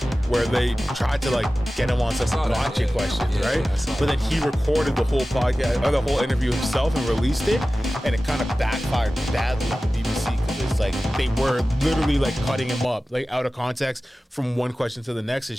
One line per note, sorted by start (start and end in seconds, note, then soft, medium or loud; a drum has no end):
0.00 0.09 A1 medium
0.00 0.14 C3 medium
0.00 closed hi-hat medium
0.00 impact medium
0.12 0.25 G2 medium
0.12 kick loud
0.12 closed hi-hat medium
0.23 0.31 E1 loud
0.23 0.27 A2 loud
0.23 closed hi-hat medium
0.34 0.42 G1 loud
0.34 0.40 C4 loud
0.34 open hi-hat loud
0.45 0.53 C2 loud
0.45 0.54 A2 loud
0.45 closed hi-hat medium
0.56 kick loud
0.56 clap loud
0.56 closed hi-hat medium
0.67 0.75 A2 loud
0.67 0.73 A2 loud
0.67 closed hi-hat medium
0.78 0.86 G1 medium
0.78 0.82 A3 medium
0.78 open hi-hat loud
0.89 0.93 C3 medium
0.89 clap medium
0.89 closed hi-hat medium
1.00 1.10 A2 medium
1.00 kick loud
1.00 closed hi-hat medium
1.11 1.15 A2 loud
1.11 closed hi-hat medium
1.22 1.30 A1 loud
1.22 1.35 C4 loud
1.22 open hi-hat loud
1.34 1.41 A1 loud
1.34 1.37 D3 loud
1.34 closed hi-hat medium
1.44 1.51 A2 medium
1.44 kick loud
1.44 clap loud
1.44 closed hi-hat medium
1.55 1.63 A1 loud
1.55 1.62 A2 loud
1.55 closed hi-hat medium
1.66 1.70 A3 medium
1.66 open hi-hat loud
1.78 1.85 A1 medium
1.78 1.90 C3 medium
1.78 closed hi-hat medium
1.88 2.01 G2 medium
1.88 kick loud
1.88 closed hi-hat medium
2.00 2.07 E1 loud
2.00 2.03 A2 loud
2.00 closed hi-hat medium
2.10 2.18 G1 medium
2.10 2.17 C4 loud
2.10 open hi-hat loud
2.22 2.29 C2 loud
2.22 2.31 A2 loud
2.22 closed hi-hat medium
2.33 kick loud
2.33 clap loud
2.33 closed hi-hat medium
2.44 2.51 A2 loud
2.44 2.50 A2 loud
2.44 closed hi-hat medium
2.55 2.63 G1 medium
2.55 2.58 A3 medium
2.55 open hi-hat loud
2.66 2.69 C3 medium
2.66 clap medium
2.66 closed hi-hat medium
2.77 2.86 A2 medium
2.77 kick loud
2.77 closed hi-hat medium
2.88 2.91 A2 loud
2.88 closed hi-hat medium
2.99 3.07 A1 loud
2.99 3.12 C4 loud
2.99 open hi-hat loud
3.10 3.18 A1 loud
3.10 3.14 D3 loud
3.10 closed hi-hat medium
3.21 3.27 A2 medium
3.21 kick loud
3.21 clap loud
3.21 closed hi-hat medium
3.32 3.40 A1 loud
3.32 3.38 A2 loud
3.32 closed hi-hat medium
3.43 3.47 A3 medium
3.43 open hi-hat loud
3.54 3.62 A1 medium
3.54 3.67 C3 medium
3.54 closed hi-hat medium
3.65 3.78 G2 medium
3.65 kick loud
3.65 closed hi-hat medium
3.76 3.84 E1 loud
3.76 3.80 A2 loud
3.76 closed hi-hat medium
3.87 3.95 G1 medium
3.87 3.93 C4 loud
3.87 open hi-hat loud
3.98 4.06 C2 loud
3.98 4.07 A2 loud
3.98 closed hi-hat medium
4.09 4.15 A2 medium
4.09 kick loud
4.09 clap loud
4.09 closed hi-hat medium
4.20 4.28 A2 loud
4.20 4.26 A2 loud
4.20 closed hi-hat medium
4.31 4.39 G1 medium
4.31 4.35 A3 medium
4.31 open hi-hat loud
4.42 4.46 C3 medium
4.42 clap medium
4.42 closed hi-hat medium
4.53 4.62 A2 medium
4.53 kick loud
4.53 closed hi-hat medium
4.65 4.68 A2 loud
4.65 closed hi-hat medium
4.75 4.83 A1 loud
4.75 4.88 C4 loud
4.75 open hi-hat loud
4.87 4.94 A1 loud
4.87 4.90 D3 loud
4.87 closed hi-hat medium
4.97 5.04 A2 medium
4.97 kick loud
4.97 clap loud
4.97 closed hi-hat medium
5.09 5.16 A1 loud
5.09 5.15 A2 loud
5.09 closed hi-hat medium
5.19 5.23 A3 medium
5.19 open hi-hat loud
5.31 5.38 A1 medium
5.31 5.43 C3 medium
5.31 closed hi-hat medium
5.41 5.55 G2 medium
5.41 kick loud
5.41 closed hi-hat medium
5.53 5.60 E1 loud
5.53 5.56 A2 loud
5.53 closed hi-hat medium
5.64 5.71 G1 loud
5.64 5.70 C4 medium
5.64 kick medium
5.64 open hi-hat loud
5.75 5.82 C2 loud
5.75 5.84 G3 medium
5.75 closed hi-hat medium
5.86 5.92 G2 loud
5.86 kick loud
5.86 clap loud
5.86 closed hi-hat medium
5.97 6.09 A1 loud
5.97 6.04 A2 loud
5.97 closed hi-hat medium
6.08 6.15 G1 medium
6.08 6.14 A2 medium
6.08 open hi-hat loud
6.19 6.23 A3 medium
6.19 clap medium
6.19 closed hi-hat medium
6.30 6.39 A2 medium
6.30 6.46 E3 medium
6.30 6.46 A3 medium
6.30 6.46 C4 medium
6.30 kick loud
6.30 closed hi-hat medium
6.30 ride medium
6.41 6.45 A2 loud
6.41 closed hi-hat medium
6.52 6.60 A1 loud
6.52 6.65 C4 loud
6.52 open hi-hat loud
6.52 ride medium
6.63 6.71 A1 loud
6.63 6.67 D3 loud
6.63 6.73 E3 medium
6.63 6.73 A3 medium
6.63 6.73 C4 loud
6.63 closed hi-hat medium
6.74 6.80 A2 medium
6.74 kick loud
6.74 clap loud
6.74 closed hi-hat medium
6.74 ride medium
6.85 6.93 A1 loud
6.85 6.91 A2 loud
6.85 closed hi-hat medium
6.96 7.06 E3 medium
6.96 7.06 A3 medium
6.96 7.00 A3 medium
6.96 7.06 C4 loud
6.96 open hi-hat loud
6.96 ride medium
7.07 7.15 A1 medium
7.07 7.19 C3 medium
7.07 closed hi-hat medium
7.18 7.31 G2 medium
7.18 7.28 E3 medium
7.18 7.28 A3 medium
7.18 7.28 C4 loud
7.18 kick loud
7.18 closed hi-hat medium
7.29 7.37 E1 loud
7.29 7.33 A2 loud
7.29 closed hi-hat medium
7.40 7.48 G1 loud
7.40 7.46 C4 loud
7.40 open hi-hat loud
7.40 ride medium
7.51 7.59 C2 loud
7.51 7.60 A2 loud
7.51 7.61 E3 medium
7.51 7.61 A3 medium
7.51 7.61 C4 medium
7.51 closed hi-hat medium
7.62 7.68 A2 medium
7.62 kick loud
7.62 clap loud
7.62 closed hi-hat medium
7.62 ride medium
7.73 7.81 A2 loud
7.73 7.79 A2 loud
7.73 closed hi-hat medium
7.84 7.92 G1 medium
7.84 7.94 E3 medium
7.84 7.94 A3 medium
7.84 7.88 A3 medium
7.84 7.94 C4 medium
7.84 open hi-hat loud
7.84 ride medium
7.95 7.99 C3 medium
7.95 clap medium
7.95 closed hi-hat medium
8.06 8.15 A2 medium
8.06 8.22 E3 medium
8.06 8.22 A3 medium
8.06 8.22 C4 medium
8.06 kick loud
8.06 closed hi-hat medium
8.06 ride medium
8.17 8.21 A2 loud
8.17 closed hi-hat medium
8.28 8.36 A1 loud
8.28 8.41 C4 loud
8.28 open hi-hat loud
8.28 ride medium
8.39 8.47 A1 loud
8.39 8.43 D3 loud
8.39 8.49 E3 medium
8.39 8.49 A3 medium
8.39 8.49 C4 loud
8.39 closed hi-hat medium
8.50 8.56 A2 medium
8.50 kick loud
8.50 clap loud
8.50 closed hi-hat medium
8.61 8.69 A1 loud
8.61 8.67 A2 loud
8.61 closed hi-hat medium
8.72 8.83 E3 medium
8.72 8.83 A3 medium
8.72 8.76 A3 medium
8.72 8.83 C4 loud
8.72 open hi-hat loud
8.72 ride medium
8.83 8.91 A1 medium
8.83 8.96 C3 medium
8.83 closed hi-hat medium
8.94 9.07 G2 medium
8.94 9.05 E3 loud
8.94 9.05 A3 medium
8.94 9.05 C4 loud
8.94 kick loud
8.94 closed hi-hat medium
8.94 ride medium
9.06 9.13 E1 loud
9.06 9.09 A2 loud
9.06 closed hi-hat medium
9.16 9.24 G1 loud
9.16 9.23 C4 loud
9.16 open hi-hat loud
9.16 ride medium
9.28 9.35 C2 loud
9.28 9.37 A2 loud
9.28 9.38 E3 medium
9.28 9.38 A3 medium
9.28 9.38 C4 loud
9.28 closed hi-hat medium
9.38 9.45 A2 medium
9.38 kick loud
9.38 clap loud
9.38 closed hi-hat medium
9.50 9.56 A2 loud
9.50 9.57 A2 loud
9.50 closed hi-hat medium
9.60 9.68 G1 medium
9.60 9.71 E3 medium
9.60 9.71 A3 medium
9.60 9.64 A3 medium
9.60 9.71 C4 medium
9.60 open hi-hat loud
9.60 ride medium
9.72 9.75 C3 medium
9.72 clap medium
9.72 closed hi-hat medium
9.82 9.92 A2 medium
9.82 9.99 E3 medium
9.82 9.99 A3 medium
9.82 9.99 C4 medium
9.82 kick loud
9.82 closed hi-hat medium
9.82 ride medium
9.94 9.97 A2 loud
9.94 closed hi-hat medium
10.05 10.13 A1 loud
10.05 10.17 C4 loud
10.05 open hi-hat loud
10.05 ride medium
10.16 10.23 A1 loud
10.16 10.19 D3 loud
10.16 10.26 E3 medium
10.16 10.26 A3 medium
10.16 10.26 C4 loud
10.16 closed hi-hat medium
10.27 10.33 A2 medium
10.27 kick loud
10.27 clap loud
10.27 closed hi-hat medium
10.38 10.45 A1 loud
10.38 10.44 A2 loud
10.38 closed hi-hat medium
10.49 10.59 E3 medium
10.49 10.59 A3 medium
10.49 10.53 A3 medium
10.49 10.59 C4 loud
10.49 open hi-hat loud
10.49 ride medium
10.60 10.67 A1 medium
10.60 10.72 C3 medium
10.60 closed hi-hat medium
10.71 10.84 G2 medium
10.71 10.81 E3 loud
10.71 10.81 A3 medium
10.71 10.81 C4 loud
10.71 kick loud
10.71 closed hi-hat medium
10.82 10.90 E1 loud
10.82 10.86 A2 loud
10.82 closed hi-hat medium
10.93 11.01 G1 medium
10.93 10.99 C4 loud
10.93 open hi-hat loud
10.93 ride medium
11.04 11.12 C2 loud
11.04 11.13 A2 loud
11.04 11.14 E3 medium
11.04 11.14 A3 medium
11.04 11.14 C4 loud
11.04 closed hi-hat medium
11.15 kick loud
11.15 clap loud
11.15 closed hi-hat medium
11.26 11.34 A2 loud
11.26 11.32 A2 loud
11.26 closed hi-hat medium
11.37 11.45 G1 medium
11.37 11.47 E3 medium
11.37 11.47 A3 medium
11.37 11.41 A3 medium
11.37 11.47 C4 medium
11.37 open hi-hat loud
11.37 ride medium
11.48 11.52 C3 medium
11.48 clap medium
11.48 closed hi-hat medium
11.59 11.68 A2 medium
11.59 11.75 E3 medium
11.59 11.75 A3 medium
11.59 11.75 C4 medium
11.59 kick loud
11.59 closed hi-hat medium
11.59 ride medium
11.70 11.74 A2 loud
11.70 closed hi-hat medium
11.81 11.89 A1 loud
11.81 11.94 C4 loud
11.81 open hi-hat loud
11.81 ride medium
11.92 12.00 A1 loud
11.92 11.96 D3 loud
11.92 12.02 E3 medium
11.92 12.02 A3 medium
11.92 12.02 C4 loud
11.92 closed hi-hat medium
12.03 12.09 A2 medium
12.03 kick loud
12.03 clap loud
12.03 closed hi-hat medium
12.14 12.22 A1 loud
12.14 12.20 A2 loud
12.14 closed hi-hat medium
12.25 12.36 E3 medium
12.25 12.36 A3 medium
12.25 12.29 A3 medium
12.25 12.36 C4 loud
12.25 open hi-hat loud
12.25 ride medium
12.36 12.44 A1 medium
12.36 12.49 C3 medium
12.36 closed hi-hat medium
12.47 12.60 G2 medium
12.47 12.58 E3 loud
12.47 12.58 A3 medium
12.47 12.58 C4 loud
12.47 closed hi-hat medium
12.47 ride medium
12.58 12.62 A2 loud
12.58 closed hi-hat medium
12.69 12.76 C4 loud
12.69 open hi-hat loud
12.69 ride medium
12.80 12.85 A2 loud
12.80 12.85 E3 medium
12.80 12.85 A3 medium
12.80 12.85 C4 loud
12.80 closed hi-hat medium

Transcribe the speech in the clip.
where they tried to like get him on some gotcha yeah. questions, Yeah, right? yeah, but that. then he recorded the whole podcast or the whole interview himself and released it, and it kind of backfired badly on the BBC because it's like they were literally like cutting him up like out of context from one question to the next and